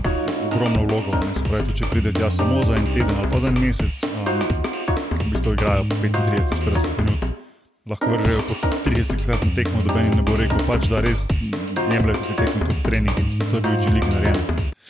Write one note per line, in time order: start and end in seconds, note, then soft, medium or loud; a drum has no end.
0.04 0.16 D#1 loud
0.04 0.49 D#4 medium
0.04 0.49 F4 medium
0.04 0.49 F#4 medium
0.04 0.49 C#5 loud
0.04 kick loud
0.04 open hi-hat medium
0.28 snare loud
0.42 closed hi-hat soft
0.51 1.09 C4 medium
0.51 1.09 D4 medium
0.51 1.09 D#4 medium
0.51 1.09 A#4 medium
0.51 open hi-hat loud
0.66 cross-stick medium
0.75 0.86 C2 medium
0.75 kick loud
0.75 closed hi-hat medium
0.89 cross-stick medium
0.89 high bongo medium
0.98 open hi-hat loud
1.13 1.27 C4 loud
1.13 1.27 D4 medium
1.13 1.27 D#4 medium
1.13 1.27 A#4 loud
1.13 kick medium
1.13 closed hi-hat medium
1.22 snare loud
1.36 1.53 C2 loud
1.36 closed hi-hat soft
1.36 high bongo medium
1.45 kick loud
1.45 open hi-hat loud
1.60 1.89 G1 loud
1.60 closed hi-hat medium
1.60 high bongo medium
1.69 closed hi-hat medium
1.83 cross-stick medium
1.92 2.59 F2 medium
1.92 kick loud
1.92 open hi-hat medium
2.15 snare loud
2.30 closed hi-hat soft
2.39 2.97 C4 medium
2.39 2.97 D4 medium
2.39 2.97 D#4 medium
2.39 2.97 G4 loud
2.39 open hi-hat medium
2.62 kick loud
2.62 closed hi-hat medium
2.77 3.18 C2 loud
2.77 cross-stick medium
2.77 high bongo medium
2.86 open hi-hat loud
3.00 3.14 C4 medium
3.00 3.14 D4 medium
3.00 3.14 D#4 medium
3.00 3.14 A#4 loud
3.00 kick medium
3.00 closed hi-hat medium
3.09 snare loud
3.24 3.40 C2 loud
3.24 closed hi-hat soft
3.24 high bongo medium
3.33 kick loud
3.33 open hi-hat loud
3.47 3.76 G1 loud
3.47 closed hi-hat medium
3.47 high bongo medium
3.56 cross-stick medium
3.56 closed hi-hat medium
3.79 3.91 G1 loud
3.79 kick loud
3.79 open hi-hat loud
4.03 snare loud
4.17 closed hi-hat medium
4.26 4.84 D#4 medium
4.26 4.84 F4 medium
4.26 4.84 F#4 medium
4.26 4.84 C5 loud
4.26 open hi-hat loud
4.41 cross-stick medium
4.50 4.61 D#2 loud
4.50 kick loud
4.50 closed hi-hat medium
4.64 cross-stick medium
4.64 high bongo medium
4.73 open hi-hat loud
4.88 5.02 D#4 loud
4.88 5.02 F4 medium
4.88 5.02 F#4 medium
4.88 5.02 C#5 loud
4.88 kick medium
4.88 closed hi-hat medium
4.97 snare loud
5.11 5.28 D#2 loud
5.11 closed hi-hat soft
5.11 high bongo medium
5.20 kick loud
5.20 open hi-hat loud
5.35 5.64 A#1 loud
5.35 closed hi-hat medium
5.35 high bongo medium
5.44 closed hi-hat medium
5.58 cross-stick medium
5.67 6.34 G#2 medium
5.67 kick medium
5.67 open hi-hat loud
5.91 snare loud
6.05 closed hi-hat medium
6.14 6.72 D#4 medium
6.14 6.72 F4 medium
6.14 6.72 F#4 medium
6.14 6.72 C5 loud
6.14 open hi-hat loud
6.37 kick loud
6.37 closed hi-hat medium
6.52 6.93 D#2 loud
6.52 cross-stick medium
6.52 high bongo medium
6.61 open hi-hat loud
6.75 6.89 D#4 loud
6.75 6.89 F4 medium
6.75 6.89 F#4 medium
6.75 6.89 C#5 loud
6.75 kick medium
6.75 closed hi-hat medium
6.84 snare loud
6.99 7.15 D#2 loud
6.99 closed hi-hat soft
6.99 high bongo medium
7.08 kick loud
7.08 open hi-hat loud
7.22 7.31 A#1 loud
7.22 closed hi-hat medium
7.22 high bongo medium
8.01 8.48 C4 medium
8.01 8.48 D4 medium
8.01 8.48 D#4 medium
8.01 8.48 A#4 medium
8.25 8.36 C2 loud
8.25 kick loud
8.25 closed hi-hat medium
8.25 crash loud
8.25 tambourine soft
8.39 cross-stick medium
8.39 tambourine soft
8.39 high bongo medium
8.48 open hi-hat loud
8.48 tambourine medium
8.63 8.77 C4 loud
8.63 8.77 D4 medium
8.63 8.77 D#4 medium
8.63 8.77 A#4 loud
8.63 kick medium
8.63 closed hi-hat medium
8.63 tambourine soft
8.72 snare loud
8.72 tambourine soft
8.86 9.03 C2 loud
8.86 tambourine soft
8.86 high bongo medium
8.95 kick loud
8.95 open hi-hat loud
8.95 tambourine medium
9.10 9.39 G1 loud
9.10 closed hi-hat medium
9.10 tambourine soft
9.10 high bongo medium
9.18 closed hi-hat medium
9.18 tambourine soft
9.33 cross-stick medium
9.33 tambourine soft
9.42 10.09 F2 medium
9.42 kick loud
9.42 open hi-hat loud
9.42 tambourine medium
9.56 tambourine soft
9.65 snare loud
9.65 tambourine soft
9.80 closed hi-hat medium
9.80 tambourine soft
9.89 10.47 C4 loud
9.89 10.47 D4 medium
9.89 10.47 D#4 medium
9.89 10.47 G4 loud
9.89 open hi-hat loud
9.89 tambourine medium
10.03 tambourine soft
10.12 kick loud
10.12 closed hi-hat medium
10.12 tambourine soft
10.27 10.68 C2 loud
10.27 cross-stick medium
10.27 tambourine soft
10.36 open hi-hat loud
10.36 tambourine medium
10.50 10.64 C4 loud
10.50 10.64 D4 medium
10.50 10.64 D#4 medium
10.50 10.64 A#4 loud
10.50 kick medium
10.50 closed hi-hat medium
10.50 tambourine soft
10.59 snare loud
10.59 tambourine soft
10.74 10.90 C2 loud
10.74 closed hi-hat soft
10.74 tambourine soft
10.74 high bongo medium
10.83 kick loud
10.83 open hi-hat loud
10.83 tambourine medium
10.97 11.26 G1 loud
10.97 closed hi-hat medium
10.97 tambourine soft
10.97 high bongo medium
11.06 cross-stick medium
11.06 closed hi-hat medium
11.06 tambourine soft
11.21 tambourine soft
11.30 11.41 G1 loud
11.30 kick loud
11.30 open hi-hat loud
11.30 tambourine medium
11.44 tambourine soft
11.53 snare loud
11.53 tambourine soft
11.67 closed hi-hat medium
11.67 tambourine soft
11.76 12.34 D#4 loud
11.76 12.34 F4 medium
11.76 12.34 F#4 medium
11.76 12.34 C5 loud
11.76 open hi-hat loud
11.76 tambourine medium
11.91 cross-stick medium
11.91 tambourine soft
12.00 12.11 D#2 loud
12.00 kick loud
12.00 closed hi-hat medium
12.00 tambourine soft
12.14 cross-stick medium
12.14 tambourine soft
12.14 high bongo medium
12.23 open hi-hat loud
12.23 tambourine medium
12.38 12.52 D#4 loud
12.38 12.52 F4 medium
12.38 12.52 F#4 medium
12.38 12.52 C#5 loud
12.38 kick medium
12.38 closed hi-hat medium
12.38 tambourine soft
12.47 snare loud
12.47 tambourine soft
12.61 12.78 D#2 loud
12.61 tambourine soft
12.61 high bongo medium
12.70 kick loud
12.70 open hi-hat loud
12.70 tambourine medium
12.85 13.14 A#1 loud
12.85 closed hi-hat medium
12.85 tambourine soft
12.85 high bongo medium
12.94 closed hi-hat medium
12.94 tambourine soft
13.08 cross-stick medium
13.08 tambourine soft
13.17 13.84 G#2 loud
13.17 kick loud
13.17 open hi-hat loud
13.17 tambourine medium
13.32 tambourine soft
13.41 snare loud
13.41 tambourine soft
13.55 closed hi-hat soft
13.55 tambourine soft
13.64 14.22 D#4 medium
13.64 14.22 F4 medium
13.64 14.22 F#4 medium
13.64 14.22 C5 loud
13.64 open hi-hat loud
13.64 tambourine medium
13.79 tambourine soft
13.87 kick loud
13.87 closed hi-hat medium
13.87 tambourine soft
14.02 14.43 D#2 loud
14.02 cross-stick medium
14.02 tambourine soft
14.11 open hi-hat loud
14.11 tambourine medium
14.25 14.39 D#4 loud
14.25 14.39 F4 medium
14.25 14.39 F#4 medium
14.25 14.39 C#5 loud
14.25 kick medium
14.25 closed hi-hat medium
14.25 tambourine soft
14.34 snare loud
14.34 tambourine soft
14.49 14.65 D#2 loud
14.49 closed hi-hat soft
14.49 tambourine soft
14.49 high bongo medium
14.58 kick loud
14.58 open hi-hat loud
14.58 tambourine medium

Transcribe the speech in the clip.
ogromno vlogo, ne se pravi, tudi če pridete ja samo za en teden ali pa za en mesec, um, v bistvu igrajo po 35-40 minut, lahko vržejo po 30-kratni tekmo, da meni ne bo rekel, pač da res jemljajo tiste tekme kot trening in zato je bil G-League narejen. a ne.